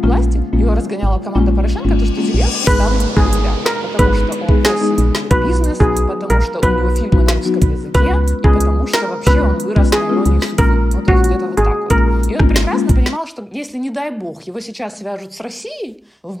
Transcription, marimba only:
X:1
M:4/4
L:1/16
Q:1/4=91
K:G#dor
V:1 name="Marimba"
[G,A,CE] z2 [G,A,CE] z4 [G,A,CE] z2 [G,A,CE] z [G,A,CE] z2 | [G,B,DG] z2 [G,B,DG] z4 [G,B,DG] z2 [G,B,DG] z [G,B,DG] z2 | [F,B,DF] z2 [F,B,DF] z4 [F,B,DF] z2 [F,B,DF] z [F,B,DF] z2 | [G,B,CE] z2 [G,B,CE] z4 [G,B,CE] z2 [G,B,CE] z [G,B,CE] z2 |
[G,A,CE] z2 [G,A,CE] z4 [G,A,CE] z2 [G,A,CE] z [G,A,CE] z2 |]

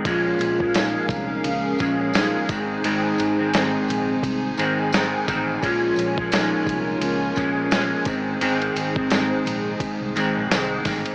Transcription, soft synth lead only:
X:1
M:4/4
L:1/8
Q:"Swing 16ths" 1/4=86
K:Abmix
V:1 name="Soft synth lead"
F2 E2 D2 E2 | E2 C4 z2 | F2 E2 D3 C- | C6 z2 |]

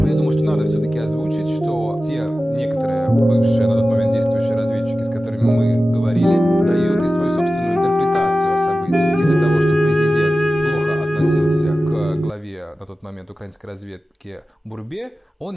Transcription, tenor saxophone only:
X:1
M:4/4
L:1/16
Q:"Swing 16ths" 1/4=78
K:Ebmix
V:1 name="Tenor saxophone"
G,2 A,2 E4 F2 E2 D2 C2 | D12- D2 z2 | G,2 A,2 E2 F2 G2 G4 F A- | A12- A2 z2 |]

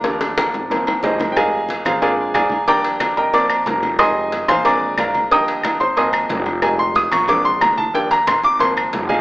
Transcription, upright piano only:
X:1
M:4/4
L:1/8
Q:1/4=182
K:Eb
V:1 name="Upright piano"
[Bdfb] z4 z [EAce]2 | [Aefga]3 [FAcf] [Adfa]2 [Adfa]2 | [dgbd']3 [Begb] [dd']2 [Bb]2 | [eac'e']3 [cfac'] [dabd']2 [Bdfb]2 |
[egbe']3 [cc'] [eac'e']2 z2 | a c' e' _d' =d' c' b =a | g b c' d' c' z2 [Aefa] |]
V:2 name="Upright piano" clef=bass
[F,G,D]4 [F,B,C]4 | [G,A,E] z3 [A,CD]3 z | [F,G,D]4 [F,B,C]3 z | [G,A,E]3 z [A,CD]4 |
[D,F,G,]3 z [F,B,C]3 z | [G,A,E]3 z [A,CD]3 z | [F,G,D] z3 [F,B,C]4 |]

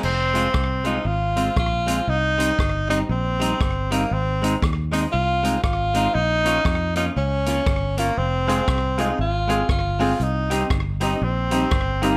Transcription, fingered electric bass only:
X:1
M:4/4
L:1/8
Q:"Swing" 1/4=118
K:Fm
V:1 name="Fingered electric bass" clef=bass
F,,,2 C,,2 A,,,2 B,,,2 | C,,2 G,,,2 B,,,2 G,,,2 | A,,,2 E,,2 C,,2 A,,,2 | B,,,2 F,,2 D,,2 G,,,2 |
F,,,2 C,,2 A,,,2 G,,,2 | C,,2 G,,,2 B,,,2 G,,,2 |]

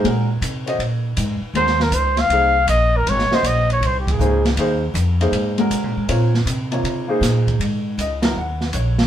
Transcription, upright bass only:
X:1
M:4/4
L:1/8
Q:"Swing" 1/4=159
K:Ebdor
V:1 name="Upright bass" clef=bass
B,,2 C,2 B,,2 A,, z | E,,2 D,,2 C,,2 B,,,2 | A,,, z B,,,2 C,,2 D,,2 | E,,2 F,,2 A,,2 (3D, B,, A,, |
B,,2 C,2 D,2 B,,2 | [K:G#m] G,,2 C,,2 D,,2 A,,,2 |]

